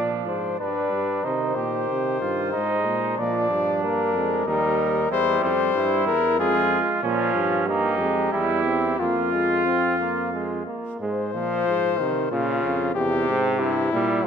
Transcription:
0.00 0.29 A#2 medium
0.00 0.57 F3 medium
0.00 0.56 D4 medium
0.00 0.11 D5 medium
0.28 0.60 G#2 soft
0.28 0.59 C5 medium
0.59 0.92 G2 medium
0.59 1.27 G3 medium
0.59 1.25 D4 medium
0.59 1.23 B4 medium
0.92 1.24 G2 medium
1.24 1.56 C3 medium
1.24 2.54 D#3 medium
1.24 1.57 D#4 medium
1.24 3.21 C5 medium
1.55 1.88 A#2 medium
1.55 2.20 G4 medium
1.89 2.21 C3 medium
2.20 2.55 G2 medium
2.20 2.51 F4 medium
2.52 2.87 G#2 medium
2.52 3.18 G#3 medium
2.52 3.16 D#4 medium
2.86 3.18 A#2 medium
3.17 3.50 A#2 medium
3.17 3.85 F3 medium
3.17 4.44 D4 medium
3.17 3.84 D5 medium
3.51 4.16 G2 medium
3.84 4.16 A#3 medium
3.84 4.46 A#4 medium
4.15 4.46 F2 medium
4.15 4.47 G#3 medium
4.46 5.09 D#2 medium
4.46 5.10 G3 medium
4.46 5.09 D#4 medium
4.46 5.10 A#4 medium
5.10 5.41 E2 medium
5.10 6.09 G3 medium
5.10 5.51 E4 medium
5.10 5.42 C5 medium
5.41 5.73 F2 medium
5.41 6.06 C5 medium
5.74 6.06 G2 medium
5.74 6.35 E4 medium
6.06 6.40 E2 medium
6.06 6.38 A#4 medium
6.38 6.80 F2 medium
6.38 6.99 G#3 medium
6.38 7.02 F4 medium
6.38 6.80 G#4 medium
7.03 7.33 A#2 medium
7.03 7.69 F3 medium
7.03 7.66 C#4 medium
7.03 7.64 F4 medium
7.34 8.01 G2 medium
7.68 7.99 A#3 medium
7.68 8.32 D#4 medium
7.68 8.32 G4 medium
8.00 8.32 F2 medium
8.00 8.32 G#3 medium
8.32 8.98 E2 medium
8.32 8.64 G3 medium
8.32 8.98 E4 medium
8.32 9.02 G4 medium
8.65 8.98 C4 medium
8.99 10.64 F2 medium
8.99 9.34 A#3 medium
8.99 10.64 F4 medium
8.99 10.67 F4 medium
9.32 9.65 G#3 medium
9.66 9.99 C4 medium
9.99 10.32 A#3 medium
10.33 10.66 G#3 medium
10.66 11.00 A#3 medium
11.00 11.35 G#2 medium
11.00 11.31 G#3 medium
11.00 12.28 C5 medium
11.34 11.66 A#2 medium
11.34 12.01 F3 medium
11.67 12.01 G#2 medium
11.99 12.31 C3 medium
11.99 12.31 D#3 medium
12.31 12.63 A#2 medium
12.31 12.94 C#3 loud
12.31 12.94 F4 medium
12.63 12.95 F2 medium
12.95 13.27 E2 medium
12.95 13.91 C3 loud
12.95 13.61 G4 medium
13.28 13.62 G#2 medium
13.60 13.92 G2 medium
13.60 14.27 E4 medium
13.92 14.26 A#2 medium
13.92 14.26 G3 loud

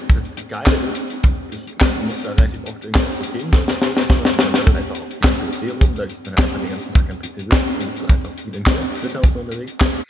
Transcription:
0.10 kick loud
0.10 closed hi-hat medium
0.25 closed hi-hat soft
0.37 closed hi-hat medium
0.53 closed hi-hat medium
0.66 kick loud
0.66 snare loud
0.66 clap medium
0.95 closed hi-hat medium
1.10 closed hi-hat medium
1.23 kick loud
1.23 closed hi-hat medium
1.52 closed hi-hat medium
1.67 closed hi-hat soft
1.80 kick loud
1.80 snare loud
1.80 clap medium
2.09 open hi-hat medium
2.24 closed hi-hat medium
2.38 kick loud
2.38 closed hi-hat medium
2.54 closed hi-hat soft
2.66 closed hi-hat medium
2.82 closed hi-hat soft
2.94 kick loud
2.94 snare loud
2.94 clap loud
3.10 closed hi-hat soft
3.23 closed hi-hat medium
3.39 closed hi-hat medium
3.53 kick loud
3.53 snare medium
3.68 snare medium
3.82 snare medium
3.97 snare medium
4.10 kick loud
4.10 snare medium
4.25 snare medium
4.39 snare loud
4.54 snare medium
4.67 kick loud
4.67 closed hi-hat medium
4.95 closed hi-hat medium
5.11 closed hi-hat medium
5.23 kick loud
5.23 snare loud
5.23 clap medium
5.53 closed hi-hat medium
5.68 closed hi-hat medium
5.81 kick loud
5.81 closed hi-hat medium
5.96 closed hi-hat soft
6.09 closed hi-hat medium
6.25 closed hi-hat medium
6.38 kick loud
6.38 snare loud
6.38 clap medium
6.67 open hi-hat medium
6.82 closed hi-hat medium
6.95 kick loud
6.95 closed hi-hat medium
7.11 closed hi-hat soft
7.23 closed hi-hat medium
7.39 closed hi-hat medium
7.52 kick loud
7.52 snare loud
7.52 clap medium
7.68 closed hi-hat soft
7.80 closed hi-hat medium
7.96 closed hi-hat medium
8.09 kick loud
8.09 closed hi-hat medium
8.25 closed hi-hat soft
8.38 closed hi-hat medium
8.53 closed hi-hat soft
8.66 kick loud
8.66 snare loud
8.66 clap medium
8.81 closed hi-hat soft
8.95 open hi-hat medium
9.10 closed hi-hat soft
9.23 kick loud
9.23 closed hi-hat medium
9.52 closed hi-hat medium
9.68 closed hi-hat medium
9.80 kick loud
9.80 snare loud
9.80 clap loud
9.96 closed hi-hat soft

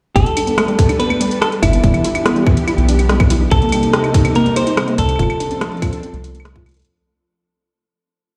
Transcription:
0.16 0.24 G1 loud
0.16 1.82 G3 medium
0.16 1.82 D4 medium
0.16 0.20 G4 loud
0.16 0.99 A4 loud
0.16 1.82 A4 medium
0.16 1.82 B4 medium
0.16 kick loud
0.16 closed hi-hat soft
0.26 closed hi-hat soft
0.37 0.41 D4 medium
0.37 closed hi-hat medium
0.37 claves medium
0.47 0.54 B3 medium
0.47 closed hi-hat medium
0.58 0.67 A3 loud
0.58 cross-stick loud
0.58 closed hi-hat medium
0.58 claves medium
0.68 0.75 G3 loud
0.68 closed hi-hat soft
0.79 0.83 G4 loud
0.79 kick loud
0.79 closed hi-hat medium
0.89 0.96 D4 medium
0.89 closed hi-hat soft
0.89 claves soft
1.00 1.06 B3 medium
1.00 1.41 B4 loud
1.00 closed hi-hat medium
1.10 1.20 A3 medium
1.10 closed hi-hat soft
1.10 claves medium
1.21 1.30 G3 loud
1.21 closed hi-hat medium
1.31 closed hi-hat medium
1.42 1.46 G4 loud
1.42 1.47 A4 loud
1.42 cross-stick loud
1.42 closed hi-hat medium
1.42 claves medium
1.52 closed hi-hat soft
1.62 1.79 G1 medium
1.62 1.67 D4 medium
1.62 2.42 E4 medium
1.62 kick medium
1.62 closed hi-hat loud
1.62 claves medium
1.73 1.80 B3 medium
1.73 closed hi-hat medium
1.84 1.92 E1 loud
1.84 3.50 E3 medium
1.84 1.93 G3 loud
1.84 3.50 B3 medium
1.84 3.50 D4 medium
1.84 3.50 G4 medium
1.84 kick loud
1.84 closed hi-hat soft
1.94 2.01 E3 loud
1.94 closed hi-hat soft
1.94 claves soft
2.04 2.09 E4 loud
2.04 closed hi-hat medium
2.15 2.22 D4 medium
2.15 closed hi-hat medium
2.15 claves medium
2.26 2.32 B3 medium
2.26 cross-stick loud
2.26 closed hi-hat medium
2.36 2.46 G3 medium
2.36 closed hi-hat soft
2.47 2.56 E3 loud
2.47 kick loud
2.47 claves medium
2.57 closed hi-hat medium
2.67 2.71 E4 loud
2.67 closed hi-hat medium
2.67 claves medium
2.78 3.47 B1 loud
2.78 closed hi-hat soft
2.89 2.92 D4 medium
2.89 closed hi-hat medium
2.99 3.06 B3 medium
2.99 closed hi-hat medium
2.99 claves soft
3.09 3.19 G3 loud
3.09 cross-stick loud
3.09 closed hi-hat medium
3.20 3.27 E3 loud
3.20 kick loud
3.20 closed hi-hat soft
3.20 claves medium
3.30 3.34 E4 medium
3.30 closed hi-hat loud
3.41 3.48 D4 medium
3.51 3.59 C2 loud
3.51 5.18 C3 medium
3.51 5.18 G3 medium
3.51 5.18 A#3 medium
3.51 3.58 C4 medium
3.51 5.18 D#4 medium
3.51 4.35 A4 medium
3.51 kick loud
3.51 closed hi-hat soft
3.51 claves soft
3.62 3.72 A#3 medium
3.62 closed hi-hat soft
3.69 3.82 G3 loud
3.69 closed hi-hat soft
3.72 closed hi-hat medium
3.72 claves medium
3.76 closed hi-hat soft
3.83 closed hi-hat medium
3.93 3.97 G4 loud
3.93 cross-stick loud
3.93 closed hi-hat medium
4.04 closed hi-hat soft
4.04 claves medium
4.14 4.18 D#4 medium
4.14 kick loud
4.14 closed hi-hat medium
4.25 4.31 C4 medium
4.25 closed hi-hat medium
4.25 claves medium
4.35 4.45 A#3 loud
4.35 4.55 A#4 medium
4.35 closed hi-hat medium
4.46 4.52 G3 loud
4.46 closed hi-hat soft
4.56 4.60 G4 loud
4.56 4.98 C5 loud
4.56 closed hi-hat medium
4.56 claves soft
4.67 4.73 D#4 medium
4.67 closed hi-hat medium
4.77 4.84 C4 medium
4.77 cross-stick loud
4.77 closed hi-hat medium
4.77 claves medium
4.88 4.98 A#3 medium
4.88 closed hi-hat soft
4.98 5.14 C2 medium
4.98 5.08 G3 loud
4.98 6.41 A4 medium
4.98 kick medium
4.98 closed hi-hat medium
5.09 closed hi-hat soft
5.09 claves soft
5.16 5.27 F1 loud
5.16 6.85 F3 medium
5.16 6.85 C4 medium
5.16 6.85 D4 medium
5.16 5.23 F4 loud
5.16 6.85 A4 medium
5.16 kick loud
5.16 closed hi-hat soft
5.16 claves soft
5.23 claves soft
5.30 closed hi-hat soft
5.30 claves medium
5.40 5.44 D4 medium
5.40 closed hi-hat medium
5.51 5.57 C4 medium
5.51 closed hi-hat soft
5.61 5.71 A3 loud
5.61 cross-stick loud
5.61 closed hi-hat medium
5.61 claves soft
5.72 5.78 F3 loud
5.72 closed hi-hat soft
5.77 closed hi-hat soft
5.82 5.86 F4 loud
5.82 kick loud
5.82 closed hi-hat medium
5.82 claves medium
5.87 closed hi-hat soft
5.93 5.99 D4 medium
5.93 closed hi-hat soft
6.03 6.10 C4 medium
6.03 closed hi-hat soft
6.14 6.83 C2 loud
6.14 6.23 A3 medium
6.14 closed hi-hat soft
6.24 6.31 F4 medium
6.24 closed hi-hat medium
6.34 6.41 A3 medium
6.34 closed hi-hat medium
6.40 claves medium
6.45 6.52 A3 loud
6.45 cross-stick loud
6.45 closed hi-hat medium
6.55 6.65 F4 loud
6.55 kick loud
6.66 6.76 A3 medium
6.66 closed hi-hat soft
6.66 claves soft
6.69 closed hi-hat soft
6.71 closed hi-hat medium
6.74 6.80 A4 medium
6.74 closed hi-hat medium
6.77 closed hi-hat medium
6.79 closed hi-hat medium
6.82 closed hi-hat medium
6.85 closed hi-hat medium

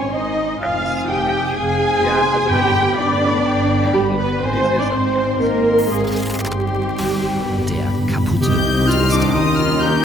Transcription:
0.00 0.61 G#1 medium
0.00 0.46 D#3 medium
0.00 0.46 C4 medium
0.00 0.15 C#4 medium
0.00 0.12 C#5 medium
0.00 0.15 C#5 medium
0.00 0.32 G#5 medium
0.00 0.59 C6 medium
0.14 0.62 D#4 medium
0.14 0.61 D#5 medium
0.14 0.62 D#5 medium
0.61 1.04 F1 medium
0.61 1.52 D#3 medium
0.61 1.52 C4 medium
0.61 1.08 F4 medium
0.61 1.08 F5 medium
0.61 1.08 F5 loud
0.61 1.51 G#5 medium
0.85 1.31 D#6 medium
1.08 1.50 F1 medium
1.08 1.55 G4 medium
1.08 1.54 G5 medium
1.08 1.55 G5 medium
1.32 1.78 D#6 medium
1.55 1.98 F1 medium
1.55 2.49 D#3 medium
1.55 2.49 C4 medium
1.55 2.50 G#4 medium
1.55 2.05 F5 medium
1.55 2.49 G#5 loud
1.55 2.51 G#5 loud
1.79 2.25 D#6 medium
2.03 2.45 F1 medium
2.03 2.52 C6 medium
2.27 2.50 D#6 medium
2.49 2.92 G1 medium
2.49 3.18 G2 medium
2.49 2.96 D3 medium
2.49 2.96 B3 medium
2.49 2.97 G4 medium
2.49 2.98 G5 loud
2.49 2.99 G5 medium
2.49 3.47 B5 medium
2.49 2.73 B5 medium
2.74 3.21 B5 medium
2.97 3.40 G1 medium
2.97 3.92 D3 medium
2.97 3.92 B3 medium
2.97 3.94 D4 loud
2.97 3.92 D5 loud
3.22 3.68 B5 medium
3.46 3.88 G1 medium
3.46 3.96 G5 medium
3.70 4.16 B5 medium
3.93 4.37 G1 medium
3.93 4.42 D3 medium
3.93 4.18 G3 medium
3.93 4.42 B3 medium
3.93 4.01 G4 medium
3.93 4.19 G4 medium
3.93 4.42 B5 medium
4.17 4.42 B3 medium
4.17 4.42 B4 loud
4.17 4.43 B4 medium
4.17 4.42 B5 medium
4.42 4.85 G#1 medium
4.42 4.90 D#3 medium
4.42 4.78 C4 medium
4.42 4.90 C4 medium
4.42 4.79 C5 loud
4.42 4.78 C5 medium
4.42 4.92 G#5 medium
4.66 5.14 C6 medium
4.78 4.83 D4 medium
4.78 4.91 D5 medium
4.90 5.33 G#1 medium
4.90 5.87 D#3 medium
4.90 5.38 C4 medium
4.90 5.87 C4 medium
4.90 5.39 C5 medium
4.90 5.39 C6 medium
5.15 5.63 C6 medium
5.39 5.83 G#1 medium
5.39 5.89 A#3 medium
5.39 5.88 A#4 loud
5.39 5.88 A#4 medium
5.39 5.92 D#5 medium
5.65 6.12 C6 medium
5.89 6.34 G#1 medium
5.89 6.39 D#3 medium
5.89 6.39 G#3 medium
5.89 6.39 C4 medium
5.89 6.38 G#4 medium
5.89 6.39 G#4 medium
5.89 6.42 F5 medium
6.13 6.38 C6 medium
6.39 6.85 G1 medium
6.39 7.40 D#3 medium
6.39 8.13 G3 medium
6.39 7.40 C4 medium
6.39 8.13 G4 medium
6.39 8.17 G5 medium
6.39 6.63 C6 medium
6.64 7.14 C6 medium
6.92 7.36 G1 medium
7.16 7.41 C6 soft
7.41 7.86 G1 medium
7.41 7.49 G2 soft
7.41 8.17 D3 medium
7.41 8.17 B3 medium
7.41 7.64 B5 medium
7.50 7.57 G2 soft
7.58 7.65 G2 soft
7.65 7.73 G2 soft
7.65 8.15 B5 medium
7.74 7.81 G2 soft
7.83 7.90 G2 soft
7.91 8.36 G1 medium
7.91 7.98 G2 medium
7.99 8.06 G2 medium
8.07 8.14 G2 medium
8.15 8.22 G2 medium
8.15 8.40 B5 medium
8.23 8.29 G2 medium
8.30 8.37 G2 medium
8.39 9.31 C2 medium
8.39 9.36 C2 medium
8.39 9.31 C2 medium
8.39 9.08 C3 loud
8.39 10.04 D#3 medium
8.39 9.30 G3 medium
8.39 9.30 C4 medium
8.39 9.31 C4 medium
8.39 10.04 D#4 medium
8.39 10.04 G4 medium
8.39 8.85 G4 loud
8.39 10.04 D#5 medium
8.39 8.85 D#6 medium
8.39 8.85 G6 loud
8.87 8.99 F4 medium
8.87 9.33 C6 medium
8.87 9.12 F6 loud
9.12 9.34 D4 medium
9.12 9.35 D6 medium
9.34 10.04 D#2 medium
9.34 10.04 A#3 medium
9.34 10.04 C#4 medium
9.34 9.46 D#4 medium
9.34 9.83 C6 medium
9.34 9.58 D#6 loud
9.57 9.83 F4 medium
9.57 9.80 F6 loud
9.81 10.04 G4 loud
9.81 10.04 A#5 medium
9.81 10.04 G6 loud

